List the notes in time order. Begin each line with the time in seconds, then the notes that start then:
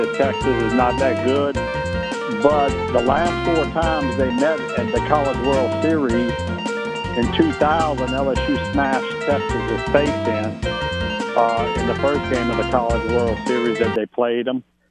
Already playing: A#4
0.03 A#4, ride, muted conga, low conga
0.14 E5, low conga, maracas
0.22 G2 A#3 C4 G4 A4 A#4, ride, high conga, low agogo, maracas
0.33 A#5, low conga
0.41 A#1 G4 A#4, kick, ride, muted conga, low agogo, maracas
0.53 C5
0.60 A#4, ride, low conga
0.69 E5, maracas
0.78 C2 E3 A#3 C4 G4, ride, muted conga, low agogo
0.90 C2 A#5, maracas
0.98 G2 E4 A#4, snare, ride, maracas
1.07 low conga
1.16 A#4, ride, muted conga, low conga, low agogo
1.26 E5, low conga, maracas
1.35 E3 A#3 C4 G4, ride, high conga
1.55 A#1 F3 A#3 D4 F4 A#4 C5, kick, ride, muted conga, low conga, low agogo, maracas
1.67 D5
1.74 D2 A#4, ride, low conga, low agogo
1.84 F2, low conga, maracas
1.92 F3 A#3 D4 F4 A#4, kick, ride, high conga
2.03 A#5, low conga
2.12 A#4, snare, ride, low conga, low agogo, maracas
2.21 D5
2.31 A#4, ride, muted conga, low conga
2.40 F5, low conga, maracas
2.50 G1 F3 A#3 D4 F4 A4 A#4, ride, high conga, low agogo, maracas
2.59 A#5, low conga
2.68 F1 F3 A3 C4 G4, kick, ride, muted conga, low agogo, maracas
2.78 A4
2.88 G4, ride, low conga
2.93 G4
2.98 F5, maracas
3.06 F1 F3 A3 C4, ride, muted conga, high conga, low agogo
3.10 F4
3.16 F1 G5, maracas
3.25 C2 G4, snare, ride, maracas
3.30 F4
3.36 low conga
3.45 G4, ride, muted conga, low conga, low agogo
3.55 F5, low conga, maracas
3.63 F3 A3 C4 G4, ride, high conga
3.82 C2 E3 A#3 C4 G4 A#4 C5, kick, ride, muted conga, low conga, low agogo, maracas
3.93 C5
4.01 E2 A#4, ride, low conga, low agogo
4.12 G2, low conga, maracas
4.19 E3 A#3 C4 G4 A#4, kick, ride, muted conga, high conga
4.30 A#5, low conga
4.38 A#4, snare, ride, low conga, low agogo, maracas
4.50 C5
4.58 A#4, ride, muted conga, low conga
4.69 E5, low conga, maracas
4.76 G2 E3 A#3 C4 G4 A#4, ride, high conga, low agogo, maracas
4.80 A4
4.87 A#5, low conga
4.95 A#1 G4 A#4, kick, ride, muted conga, low agogo, maracas
5.07 C5
5.15 A#4, ride, low conga
5.25 E5, maracas
5.33 C2 E3 A#3 C4 G4, ride, muted conga, high conga, low agogo
5.44 C2 A#5, maracas
5.52 G2 E4 A#4, snare, ride, maracas
5.62 low conga
5.71 muted clean electric guitar stroke, ride, muted conga, low conga, low agogo
5.82 E5, low conga, maracas
5.90 E3 A#3 C4 G4, ride, high conga
6.09 A#1 F3 A#3 D4 F4 A#4, kick, ride, muted conga, low agogo, maracas
6.14 C5
6.20 maracas
6.28 D2 A#4, ride, low conga, low agogo
6.38 F2, maracas
6.47 F3 A#3 D4 F4 A#4, ride, muted conga, high conga, low conga
6.58 A#5
6.66 A#4, snare, ride, low conga, low agogo, maracas
6.76 D5, low conga
6.85 A#4, ride, muted conga, low conga
6.95 A#5, low conga, maracas
7.04 F#1 F3 A#3 D4 A#4, snare, ride, low agogo
7.08 F4
7.13 A#5, low conga, maracas
7.22 F1 F3 A3 C4 G4, kick, ride, muted conga, low agogo, maracas
7.32 A4, low conga
7.42 G4, ride, low conga, maracas
7.50 F5, maracas
7.60 F1 F3 A3 C4 G4, ride, muted conga, high conga, low conga, low agogo
7.70 F1 G5, low conga
7.79 C2 G4, snare, ride, maracas
7.89 low conga
7.98 G4, ride, muted conga, low conga, low agogo, maracas
8.07 F5, low conga, maracas
8.17 F3 A3 C4, ride, high conga, low conga, maracas
8.27 low conga
8.35 C2 E3 A#3 C4 G4 A#4 C5, kick, ride, muted conga, low conga, low agogo, maracas
8.45 C5
8.55 E2 A#4, ride, low conga, low agogo
8.64 G2, low conga, maracas
8.73 E3 A#3 C4 G4 A#4, kick, ride, muted conga, high conga
8.83 A#5, low conga
8.92 A#4, snare, ride, low conga, low agogo, maracas
9.02 C5
9.10 A#4, ride, muted conga, low conga
9.20 E5, low conga, maracas
9.29 G2 E3 A#3 C4 A4 A#4, ride, high conga, low agogo, maracas
9.33 G4
9.40 A#5, low conga
9.49 A#1 G4 A#4, kick, ride, muted conga, low agogo, maracas
9.60 C5
9.68 A#4, ride, low conga
9.78 E5, maracas
9.86 C2 E3 A#3 C4 G4, ride, muted conga, high conga, low agogo
9.96 C2 A#5, maracas
10.06 G2 E4 A#4, snare, ride, maracas
10.16 low conga
10.25 A#4, ride, muted conga, low conga, low agogo
10.34 E5, low conga
10.44 E3 A#3 C4 G4, ride, high conga
10.62 A#1 F3 A#3 D4 F4 A#4 C5, kick, ride, muted conga, low conga, low agogo, maracas
10.71 D5
10.81 D2 A#4, ride, low conga, low agogo
10.91 F2, low conga, maracas
11.00 F3 A#3 D4 F4 A#4, kick, ride, muted conga, high conga
11.10 A#5, low conga
11.19 A#4, snare, ride, low conga, low agogo, maracas
11.29 D5
11.38 A#4, ride, muted conga, low conga
11.48 F5, low conga, maracas
11.57 G1 F3 A#3 D4 F4 A4 A#4, ride, high conga, low agogo, maracas
11.67 A#5, low conga
11.75 F1 F3 A3 G4, muted steel-string acoustic guitar stroke, kick, ride, muted conga, low agogo, maracas
11.81 G4
11.87 A4
11.95 F4 G4, ride, low conga
12.05 F5, maracas
12.14 F1 F3 C4 G4, ride, muted conga, high conga, low agogo
12.23 F1 G5, maracas
12.33 C2 F4 G4, snare, ride, maracas
12.43 low conga
12.53 G4, ride, muted conga, low conga, low agogo
12.62 F5, low conga, maracas
12.70 F3 A3 C4 G4, ride, high conga
12.88 C2 E3 A#3 C4 G4 A#4, kick, ride, muted conga, low conga, low agogo, maracas
12.94 A#4
13.07 E2 A#4, ride, low conga, low agogo
13.18 G2, low conga, maracas
13.26 E3 A#3 C4 G4 A#4, kick, ride, muted conga, high conga
13.37 A#5
13.46 A4, snare, ride, low conga, low agogo, maracas
13.55 C5
13.64 muted clean electric guitar stroke, ride, muted conga, low conga
13.75 E5, low conga, maracas
13.83 G2 E3 A#3 C4 G4 A#4, ride, high conga, low agogo, maracas